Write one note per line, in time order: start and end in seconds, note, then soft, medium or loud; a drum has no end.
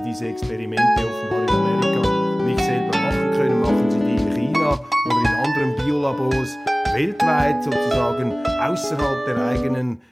0.00 0.39 B2 medium
0.00 1.49 D#4 medium
0.00 0.20 F#5 medium
0.24 1.30 F#4 medium
0.42 0.92 B2 medium
0.42 kick medium
0.77 1.48 A3 medium
0.77 0.96 G#5 loud
0.96 1.47 B2 medium
0.96 1.47 C#5 medium
0.96 kick medium
1.31 1.48 F#4 medium
1.48 2.00 A2 medium
1.48 3.62 E3 medium
1.48 2.92 G3 medium
1.48 1.82 B4 loud
1.48 kick medium
1.53 1.84 C#4 medium
1.53 2.38 G4 medium
1.82 3.62 C#4 medium
1.82 2.02 C#5 loud
2.03 2.54 A2 medium
2.03 2.56 B4 loud
2.03 kick medium
2.39 3.46 G4 medium
2.57 3.07 A2 medium
2.57 2.91 F#4 loud
2.57 kick medium
2.93 3.66 G3 medium
2.93 3.96 C#4 medium
2.93 3.63 A4 loud
3.11 3.61 A2 medium
3.11 kick medium
3.49 3.64 G4 medium
3.64 4.15 E2 medium
3.64 4.71 G#3 medium
3.64 4.71 B3 medium
3.64 kick medium
3.69 4.00 D4 medium
3.69 4.52 E4 medium
4.01 4.70 D4 medium
4.17 4.68 E2 medium
4.17 kick medium
4.53 4.72 E4 medium
4.53 4.72 C#6 medium
4.71 5.22 B2 medium
4.71 kick medium
4.92 5.08 C#6 loud
5.06 5.77 D#4 medium
5.10 5.24 B5 loud
5.24 5.75 B2 medium
5.24 5.42 G#5 medium
5.24 kick medium
5.44 5.79 A5 loud
5.59 5.76 A4 medium
5.78 6.28 E2 medium
5.78 6.29 B4 medium
5.78 kick medium
6.13 7.96 D4 medium
6.31 6.82 E2 medium
6.31 6.67 G#5 loud
6.31 kick medium
6.66 7.75 G#4 medium
6.66 6.84 G5 medium
6.85 7.36 E2 medium
6.85 6.95 G5 loud
6.85 kick medium
7.20 9.36 B3 medium
7.20 7.76 G#5 loud
7.39 7.90 E2 medium
7.39 kick medium
7.72 8.34 G#4 medium
7.72 7.91 D5 medium
7.91 8.44 E2 medium
7.91 8.43 E5 medium
7.91 kick medium
8.31 9.80 D4 medium
8.45 8.99 E2 medium
8.45 8.97 E5 medium
8.45 kick medium
8.84 9.80 G#4 medium
8.99 9.52 E2 medium
8.99 9.80 D5 medium
8.99 kick medium
9.37 9.80 B3 medium
9.54 9.80 E2 medium
9.54 kick medium